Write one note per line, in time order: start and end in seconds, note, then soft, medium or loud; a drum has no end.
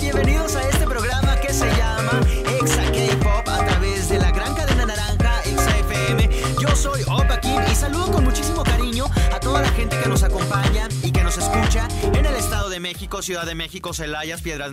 0.00 0.10 G5 medium
0.00 shaker medium
0.12 0.21 F1 medium
0.12 0.34 G#3 medium
0.12 0.34 D#4 medium
0.12 0.35 F4 medium
0.12 0.35 G4 loud
0.12 closed hi-hat medium
0.12 shaker soft
0.24 0.34 F2 loud
0.24 0.68 G4 medium
0.24 0.68 G#4 medium
0.24 0.68 D#5 medium
0.24 0.68 F5 medium
0.24 kick loud
0.24 closed hi-hat medium
0.24 shaker soft
0.37 0.50 G#3 medium
0.37 0.50 D#4 medium
0.37 0.51 F4 medium
0.37 0.51 G4 medium
0.37 closed hi-hat soft
0.37 shaker soft
0.49 0.59 F1 medium
0.49 open hi-hat loud
0.49 shaker medium
0.62 0.71 F1 medium
0.62 closed hi-hat medium
0.62 shaker soft
0.73 0.83 F2 medium
0.73 0.88 G#3 medium
0.73 0.88 D#4 medium
0.73 0.88 F4 medium
0.73 0.89 G4 medium
0.73 kick loud
0.73 clap loud
0.73 open hi-hat medium
0.73 shaker medium
0.87 high woodblock medium
0.98 1.08 F1 medium
0.98 open hi-hat loud
0.98 shaker medium
1.12 1.20 F1 medium
1.12 muted clean electric guitar stroke medium
1.12 closed hi-hat medium
1.12 shaker soft
1.23 1.33 D#2 loud
1.23 1.43 G4 loud
1.23 1.43 C5 loud
1.23 1.43 C#5 medium
1.23 1.43 F5 loud
1.23 kick loud
1.23 closed hi-hat medium
1.23 shaker soft
1.37 closed hi-hat soft
1.37 shaker soft
1.48 1.58 A#1 medium
1.48 1.96 C#4 medium
1.48 1.96 F4 medium
1.48 1.97 G4 medium
1.48 open hi-hat loud
1.48 shaker medium
1.61 1.70 A#1 loud
1.61 1.92 G4 medium
1.61 1.92 C5 medium
1.61 1.92 C#5 medium
1.61 1.92 D#5 loud
1.61 closed hi-hat medium
1.61 high woodblock medium
1.61 shaker soft
1.72 1.91 D#2 medium
1.72 kick loud
1.72 clap loud
1.72 closed hi-hat medium
1.72 shaker soft
1.86 closed hi-hat soft
1.86 shaker soft
1.97 2.07 C3 loud
1.97 2.77 G4 medium
1.97 2.77 A#4 medium
1.97 2.77 C5 medium
1.97 2.77 D#5 medium
1.97 open hi-hat loud
1.97 shaker medium
2.10 2.19 C3 medium
2.10 2.32 A#3 medium
2.10 2.32 C4 medium
2.10 2.33 D#4 medium
2.10 2.33 G4 loud
2.10 closed hi-hat medium
2.10 shaker soft
2.22 2.32 C2 medium
2.22 kick loud
2.22 closed hi-hat medium
2.22 shaker soft
2.35 2.48 A#3 medium
2.35 2.49 C4 medium
2.35 2.49 D#4 medium
2.35 2.49 G4 medium
2.35 open hi-hat medium
2.35 shaker soft
2.46 2.57 C3 medium
2.46 clap medium
2.46 open hi-hat loud
2.46 high woodblock medium
2.46 shaker medium
2.60 2.69 C3 medium
2.60 2.81 A#3 medium
2.60 2.81 C4 medium
2.60 2.82 D#4 medium
2.60 2.82 G4 medium
2.60 closed hi-hat medium
2.60 high woodblock medium
2.60 shaker soft
2.71 2.90 C2 medium
2.71 clap loud
2.71 closed hi-hat medium
2.71 shaker soft
2.85 2.95 A#3 loud
2.85 2.95 C4 medium
2.85 2.95 D#4 medium
2.85 2.95 G4 loud
2.85 clap medium
2.85 closed hi-hat soft
2.85 shaker soft
2.96 3.07 C3 medium
2.96 3.11 A#3 medium
2.96 3.11 C4 medium
2.96 3.11 D#4 medium
2.96 3.11 G4 medium
2.96 open hi-hat loud
2.96 shaker medium
3.10 3.19 C3 medium
3.10 muted clean electric guitar stroke medium
3.10 clap loud
3.10 closed hi-hat medium
3.10 shaker soft
3.21 3.31 F2 loud
3.21 3.41 G4 loud
3.21 3.41 G#4 loud
3.21 3.41 D#5 loud
3.21 3.41 F5 loud
3.21 kick loud
3.21 closed hi-hat medium
3.21 shaker soft
3.35 closed hi-hat soft
3.35 shaker soft
3.46 3.56 F1 medium
3.46 4.06 G#3 medium
3.46 4.06 D#4 medium
3.46 4.06 F4 medium
3.46 4.07 G5 medium
3.46 open hi-hat loud
3.46 shaker medium
3.59 3.68 F1 loud
3.59 3.90 G4 medium
3.59 3.90 G#4 medium
3.59 3.90 D#5 medium
3.59 3.90 F5 loud
3.59 closed hi-hat medium
3.59 high woodblock medium
3.59 shaker soft
3.70 3.90 F2 medium
3.70 kick loud
3.70 clap loud
3.70 closed hi-hat medium
3.70 shaker soft
3.84 closed hi-hat soft
3.84 shaker soft
3.96 4.06 F1 loud
3.96 open hi-hat loud
3.96 shaker medium
4.09 4.18 F1 medium
4.09 4.31 G#3 medium
4.09 4.31 D#4 medium
4.09 4.31 F4 medium
4.09 4.31 G4 loud
4.09 closed hi-hat medium
4.09 shaker soft
4.20 4.30 F2 medium
4.20 4.65 G4 medium
4.20 4.65 G#4 medium
4.20 4.65 D#5 medium
4.20 4.65 G5 medium
4.20 kick loud
4.20 closed hi-hat medium
4.20 shaker soft
4.34 4.47 G#3 medium
4.34 4.47 D#4 medium
4.34 4.47 F4 medium
4.34 4.47 G4 medium
4.34 closed hi-hat soft
4.34 shaker soft
4.46 4.55 F1 medium
4.46 open hi-hat loud
4.46 shaker medium
4.59 4.67 F1 medium
4.59 closed hi-hat medium
4.59 shaker soft
4.70 4.80 F2 medium
4.70 4.85 G#3 medium
4.70 4.85 D#4 medium
4.70 4.85 F4 medium
4.70 4.85 G4 medium
4.70 kick loud
4.70 clap loud
4.70 open hi-hat medium
4.70 shaker soft
4.84 high woodblock medium
4.95 5.05 F1 medium
4.95 open hi-hat loud
4.95 shaker medium
5.08 5.17 F1 medium
5.08 muted clean electric guitar stroke medium
5.08 closed hi-hat medium
5.08 shaker soft
5.20 5.30 D#2 loud
5.20 5.39 G4 loud
5.20 5.39 C5 loud
5.20 5.39 C#5 loud
5.20 5.39 F5 loud
5.20 kick loud
5.20 closed hi-hat medium
5.20 shaker soft
5.33 closed hi-hat soft
5.33 shaker soft
5.45 5.54 A#1 medium
5.45 5.93 C#4 medium
5.45 5.93 F4 medium
5.45 5.93 G4 medium
5.45 open hi-hat loud
5.45 shaker medium
5.58 5.66 A#1 loud
5.58 5.89 G4 medium
5.58 5.89 C5 medium
5.58 5.89 C#5 medium
5.58 5.89 F5 loud
5.58 closed hi-hat medium
5.58 high woodblock medium
5.58 shaker soft
5.69 5.88 D#2 medium
5.69 kick loud
5.69 clap loud
5.69 closed hi-hat medium
5.69 shaker soft
5.83 closed hi-hat soft
5.83 shaker soft
5.94 6.04 C3 loud
5.94 6.74 G4 medium
5.94 6.74 A#4 medium
5.94 6.74 C5 medium
5.94 6.74 D#5 loud
5.94 open hi-hat loud
5.94 shaker medium
6.07 6.16 C3 medium
6.07 6.29 A#3 medium
6.07 6.29 C4 medium
6.07 6.30 D#4 medium
6.07 6.30 G4 loud
6.07 closed hi-hat medium
6.07 shaker soft
6.19 6.29 C2 medium
6.19 kick loud
6.19 closed hi-hat medium
6.19 shaker soft
6.32 6.45 A#3 medium
6.32 6.46 C4 medium
6.32 6.46 D#4 medium
6.32 6.46 G4 medium
6.32 open hi-hat medium
6.32 shaker soft
6.43 6.54 C3 medium
6.43 clap medium
6.43 open hi-hat loud
6.43 high woodblock medium
6.43 shaker medium
6.57 6.66 C3 medium
6.57 closed hi-hat medium
6.57 high woodblock medium
6.57 shaker soft
6.69 6.78 C2 medium
6.69 6.84 A#3 medium
6.69 6.84 C4 medium
6.69 6.84 D#4 medium
6.69 6.84 G4 medium
6.69 kick loud
6.69 clap loud
6.69 closed hi-hat medium
6.69 shaker soft
6.94 7.03 C3 medium
6.94 open hi-hat loud
6.94 shaker medium
7.07 7.15 C3 medium
7.07 muted clean electric guitar stroke loud
7.07 closed hi-hat medium
7.07 shaker soft
7.18 7.28 F2 loud
7.18 7.38 G4 loud
7.18 7.38 G#4 loud
7.18 7.38 D#5 medium
7.18 7.38 F5 loud
7.18 kick loud
7.18 closed hi-hat medium
7.18 shaker soft
7.32 closed hi-hat soft
7.32 shaker soft
7.43 7.53 F1 medium
7.43 8.03 G#3 medium
7.43 8.03 D#4 medium
7.43 8.03 F4 medium
7.43 8.04 G5 medium
7.43 open hi-hat loud
7.43 shaker medium
7.56 7.65 F1 loud
7.56 7.87 G4 medium
7.56 7.87 G#4 medium
7.56 7.87 D#5 medium
7.56 7.87 F5 loud
7.56 closed hi-hat soft
7.56 high woodblock medium
7.56 shaker soft
7.68 7.86 F2 medium
7.68 kick loud
7.68 clap loud
7.68 closed hi-hat medium
7.68 shaker soft
7.81 closed hi-hat soft
7.81 shaker soft
7.92 8.02 F1 loud
7.92 open hi-hat loud
7.92 shaker medium
8.06 8.15 F1 medium
8.06 8.28 G#3 medium
8.06 8.28 D#4 medium
8.06 8.28 F4 medium
8.06 8.28 G4 loud
8.06 closed hi-hat medium
8.06 shaker soft
8.17 8.27 F2 medium
8.17 8.62 G4 medium
8.17 8.62 G#4 medium
8.17 8.62 D#5 medium
8.17 8.62 F5 medium
8.17 kick loud
8.17 closed hi-hat medium
8.17 shaker soft
8.31 8.44 G#3 medium
8.31 8.44 D#4 medium
8.31 8.44 F4 medium
8.31 8.44 G4 medium
8.31 closed hi-hat soft
8.31 shaker soft
8.43 8.52 F1 medium
8.43 open hi-hat loud
8.43 shaker medium
8.56 8.64 F1 medium
8.56 closed hi-hat medium
8.56 shaker soft
8.67 8.77 F2 medium
8.67 8.82 G#3 medium
8.67 8.82 D#4 medium
8.67 8.82 F4 medium
8.67 8.82 G4 medium
8.67 kick loud
8.67 clap loud
8.67 open hi-hat medium
8.67 shaker soft
8.81 high woodblock medium
8.92 9.02 F1 medium
8.92 open hi-hat loud
8.92 shaker medium
9.05 9.14 F1 medium
9.05 muted clean electric guitar stroke medium
9.05 closed hi-hat soft
9.05 shaker soft
9.17 9.26 D#2 loud
9.17 9.36 G4 loud
9.17 9.36 C5 loud
9.17 9.36 C#5 medium
9.17 9.36 F5 loud
9.17 kick loud
9.17 closed hi-hat medium
9.17 shaker soft
9.30 closed hi-hat soft
9.30 shaker soft
9.42 9.51 A#1 medium
9.42 9.90 C#4 medium
9.42 9.90 F4 medium
9.42 9.90 G4 medium
9.42 open hi-hat loud
9.42 shaker medium
9.55 9.63 A#1 loud
9.55 9.85 G4 medium
9.55 9.85 C5 medium
9.55 9.85 C#5 medium
9.55 9.85 F5 loud
9.55 closed hi-hat soft
9.55 high woodblock medium
9.55 shaker soft
9.66 9.85 D#2 medium
9.66 kick loud
9.66 clap loud
9.66 closed hi-hat medium
9.66 shaker soft
9.80 closed hi-hat soft
9.80 shaker soft
9.91 10.01 C3 loud
9.91 10.71 G4 medium
9.91 10.71 A#4 medium
9.91 10.71 C5 medium
9.91 10.71 D#5 loud
9.91 open hi-hat loud
9.91 shaker medium
10.04 10.13 C3 medium
10.04 10.26 A#3 medium
10.04 10.26 C4 medium
10.04 10.26 D#4 medium
10.04 10.26 G4 loud
10.04 closed hi-hat medium
10.04 shaker soft
10.16 10.26 C2 loud
10.16 kick loud
10.16 closed hi-hat medium
10.16 shaker soft
10.29 10.42 A#3 medium
10.29 10.42 C4 medium
10.29 10.42 D#4 medium
10.29 10.43 G4 medium
10.29 open hi-hat medium
10.29 shaker soft
10.40 10.50 C3 medium
10.40 clap medium
10.40 open hi-hat loud
10.40 high woodblock medium
10.40 shaker medium
10.54 10.67 C3 medium
10.54 closed hi-hat medium
10.54 high woodblock medium
10.54 shaker soft
10.65 10.75 C2 medium
10.65 10.80 A#3 medium
10.65 10.80 C4 medium
10.65 10.80 D#4 medium
10.65 10.80 G4 medium
10.65 kick loud
10.65 clap loud
10.65 closed hi-hat medium
10.65 shaker soft
10.80 shaker soft
10.90 11.00 C3 loud
10.90 open hi-hat loud
10.90 shaker medium
11.04 11.12 C3 loud
11.04 muted clean electric guitar stroke medium
11.04 closed hi-hat soft
11.04 shaker soft
11.15 11.25 F2 loud
11.15 11.34 G4 loud
11.15 11.34 G#4 loud
11.15 11.34 D#5 loud
11.15 11.34 F5 loud
11.15 kick loud
11.15 closed hi-hat medium
11.15 shaker soft
11.29 closed hi-hat soft
11.29 shaker soft
11.39 11.50 F1 medium
11.39 11.99 G#3 medium
11.39 12.00 D#4 medium
11.39 12.00 F4 medium
11.39 12.00 G5 medium
11.39 open hi-hat loud
11.39 shaker medium
11.53 11.62 F1 loud
11.53 11.84 G4 medium
11.53 11.84 G#4 medium
11.53 11.84 D#5 medium
11.53 11.84 F5 loud
11.53 closed hi-hat soft
11.53 high woodblock medium
11.53 shaker soft
11.64 11.83 F2 medium
11.64 kick loud
11.64 clap loud
11.64 closed hi-hat medium
11.64 shaker soft
11.78 closed hi-hat soft
11.78 shaker soft
11.90 11.99 F1 loud
11.90 open hi-hat loud
11.90 shaker medium
12.02 12.11 F1 medium
12.02 12.24 G#3 medium
12.02 12.24 D#4 medium
12.02 12.24 F4 medium
12.02 12.24 G4 loud
12.02 closed hi-hat medium
12.02 shaker soft
12.14 12.24 F2 medium
12.14 12.58 G4 medium
12.14 12.58 G#4 medium
12.14 12.58 D#5 medium
12.14 12.58 F5 medium
12.14 kick loud
12.14 closed hi-hat medium
12.14 shaker soft
12.27 12.40 G#3 medium
12.27 12.40 D#4 medium
12.27 12.40 F4 medium
12.27 12.41 G4 medium
12.27 closed hi-hat soft
12.27 shaker soft
12.39 12.49 F1 medium
12.39 open hi-hat loud
12.39 shaker medium
12.52 12.60 F1 medium
12.52 closed hi-hat medium
12.52 shaker soft